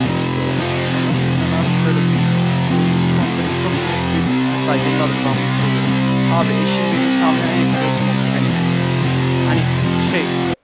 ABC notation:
X:1
M:4/4
L:1/8
Q:1/4=114
K:Flyd
V:1 name="Distorted electric guitar" clef=bass
[F,,C,F,]2 [F,,C,F,]2 [F,,C,F,] [C,F,] [F,,C,F,]2 | [F,,C,F,]2 [F,,C,F,]2 [F,,C,F,] [C,F,] [F,,C,F,]2 | [C,G,C]2 [C,G,C]2 [C,G,C] [G,C] [C,G,C]2 | [C,G,C]2 [C,G,C]2 [C,G,C] [G,C] [C,G,C]2 |
[F,,C,F,]2 [F,,C,F,]2 [F,,C,F,] [C,F,] [F,,C,F,]2 |]